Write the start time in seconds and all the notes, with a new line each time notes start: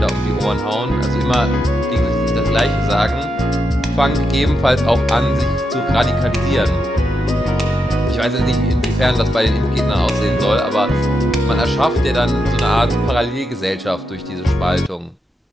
Already playing: B1 C#3 B3 D#4 F4 G#4
0.09 finger snap, shaker
0.38 C#2 B3 D#4 F4 A#4, kick, shaker
0.58 shaker
0.72 B4, shaker
0.88 C#2 B3 D#4 F4 G#4
1.03 shaker
1.21 shaker
1.34 C#2, finger snap, shaker
1.50 B3 D#4 F4 G#4
1.65 C#2 C#5, kick, shaker
1.83 shaker
1.94 A#1 G#3 A#3 C#4 F4 G#4, kick, shaker
2.27 shaker
2.43 G#1 A#3 C#4 F4 G#4, shaker
2.59 F5, finger snap, shaker
2.88 A#1 A#3 C#4 F4 A#4 F5, shaker
3.08 kick, shaker
3.22 shaker
3.37 A#1 A#3 C#4 F4 G#4, shaker
3.52 shaker
3.70 kick, shaker
3.84 A#1, finger snap, shaker
4.00 A#3 C#4 F4 G#4
4.14 A#1, shaker
4.33 shaker
4.44 F#1 F#3 C#4 F4 G#4 A#5, kick, high bongo, shaker
4.49 A#4
4.78 C#5, high conga, shaker
4.93 C#2 C#4 F4 G#4, kick, high bongo, shaker
4.98 A#4
5.09 finger snap, shaker
5.26 high bongo
5.38 F#1 C#4 F4 G#4 C#5, kick, shaker
5.58 shaker
5.71 F5, high bongo, shaker
5.88 F#1 C#4 F4 G#4 A#4, high conga, low conga
6.02 D#5, high bongo, shaker
6.20 high conga, shaker
6.34 F#1 C#5, finger snap, shaker
6.50 C#4 F4 G#4 A#4, high bongo, low conga
6.65 F#1, kick, shaker
6.83 high bongo, shaker
6.94 G#1 G#3 B3 D#4 F#4 B4, kick, shaker
6.98 B4
7.27 D#5, high bongo, high conga, shaker
7.44 F#1 B3 D#4 F#4 A#4, shaker
7.58 finger snap, high bongo, shaker
7.88 G#1 B3 D#4 F#4 B4, shaker
8.07 kick, high bongo, shaker
8.22 shaker
8.37 G#1 B3 D#4 F#4, high bongo, high conga
8.41 A#4
8.53 shaker
8.70 kick, high conga, shaker
8.83 G#1, finger snap, high bongo, shaker
9.00 B3 D#4 F#4 A#4
9.15 G#1, high bongo, shaker
9.33 shaker
9.45 C#2 C#3 B3 D#4 F4 G#4, kick, shaker
9.63 high bongo
9.77 D#5, high conga, shaker
9.94 B1 B3 D#4 F4 G#4, kick, high bongo, shaker
10.09 C#5, finger snap, shaker
10.38 C#2 B3 D#4 F4 A#4, kick, high bongo, shaker
10.58 shaker
10.70 B4, high bongo, shaker
10.87 C#2 B3 D#4 F4, high conga, low conga
10.91 G#4
11.03 shaker
11.20 high bongo, high conga, shaker
11.33 C#2 A#4, finger snap, shaker
11.50 B3 D#4 F4 G#4, high bongo, low conga
11.65 C#2, kick, shaker
11.83 shaker
11.94 A#1 G#3 A#3 C#4 F4 G#4, kick, high bongo, shaker
11.99 G#4
12.14 shaker
12.27 high bongo, high conga, shaker
12.44 G#1 A#3 C#4 F4 G#4, shaker
12.59 finger snap, shaker
12.77 high bongo
12.88 A#1 B3 D#4 F#4 B4, shaker
13.08 kick, high bongo, shaker
13.21 C#3 B3 D#4 F#4 A#4
14.45 F#1 F#3 C#4 F4 G#4 A#4 A#5 C#6, kick, shaker
14.78 shaker